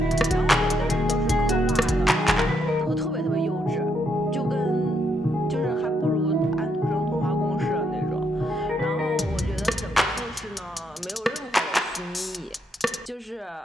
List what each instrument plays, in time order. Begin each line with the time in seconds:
Already playing: 808-style bass D#1, grand piano D#3, ambient pad D#3 F#3 A#3 F#4
0.01 clean electric guitar E4
0.11 grand piano D#3, closed hi-hat
0.18 cross-stick, closed hi-hat
0.24 closed hi-hat
0.30 808-style bass D#1, clean electric guitar F#4, closed hi-hat
0.50 grand piano D#3, clean electric guitar G#4, clap, closed hi-hat
0.70 grand piano D#4, closed hi-hat
0.80 clean electric guitar A#4
0.89 grand piano D#3, clean electric guitar G#4, closed hi-hat
1.00 808-style bass E1
1.10 grand piano D#5, closed hi-hat
1.29 808-style bass D#1, grand piano D#3, clean electric guitar G#4, closed hi-hat
1.49 clean electric guitar F#4, closed hi-hat
1.69 808-style bass C#1, grand piano D#3, closed hi-hat
1.75 cross-stick, closed hi-hat
1.82 closed hi-hat
1.89 808-style bass F#1, closed hi-hat
2.08 grand piano D#3, clap, closed hi-hat
2.18 clean electric guitar G#4
2.28 808-style bass D#1, grand piano D#4, clap, closed hi-hat
2.38 clean electric guitar A#4, clap
2.48 grand piano D#3, clean electric guitar B4
2.67 clean electric guitar A#4, grand piano D#5
2.87 ambient pad D#3 F#3 A#3 F#4, grand piano D#3, clean electric guitar D#4
3.17 clean electric guitar E4
3.27 grand piano D#3
3.46 clean electric guitar F#4
3.66 grand piano D#3, clean electric guitar G#4
3.86 grand piano D#4
3.95 clean electric guitar A#4
4.06 grand piano D#3, clean electric guitar G#4
4.26 grand piano D#5
4.45 grand piano D#3, clean electric guitar G#4
4.65 clean electric guitar F#4
4.84 grand piano D#3
5.24 grand piano D#3
5.34 clean electric guitar G#4
5.44 grand piano D#4
5.54 clean electric guitar A#4
5.64 grand piano D#3, clean electric guitar F#4
5.83 grand piano D#5
6.02 grand piano D#3, clean electric guitar D#4
6.33 clean electric guitar E4
6.43 grand piano D#3
6.62 clean electric guitar F#4
6.82 grand piano D#3, clean electric guitar G#4
7.02 grand piano D#4
7.12 clean electric guitar A#4
7.21 grand piano D#3, clean electric guitar G#4
7.41 grand piano D#5
7.61 grand piano D#3, clean electric guitar G#4
7.81 clean electric guitar F#4
8.01 grand piano D#3
8.40 grand piano D#3
8.50 clean electric guitar G#4
8.60 grand piano D#4
8.69 clean electric guitar A#4
8.79 grand piano D#3, clean electric guitar B4
8.99 clean electric guitar A#4, grand piano D#5
9.19 closed hi-hat, impact
9.39 closed hi-hat
9.58 closed hi-hat
9.65 cross-stick, closed hi-hat
9.72 closed hi-hat
9.78 closed hi-hat
9.98 clap, closed hi-hat
10.18 closed hi-hat
10.37 closed hi-hat
10.57 closed hi-hat
10.77 closed hi-hat
10.96 closed hi-hat
11.03 closed hi-hat
11.10 closed hi-hat
11.16 closed hi-hat
11.26 cross-stick
11.36 closed hi-hat
11.55 clap, closed hi-hat
11.75 clap, closed hi-hat
11.95 closed hi-hat
12.15 open hi-hat
12.35 closed hi-hat
12.54 closed hi-hat
12.74 closed hi-hat
12.81 cross-stick, closed hi-hat
12.87 closed hi-hat
12.94 closed hi-hat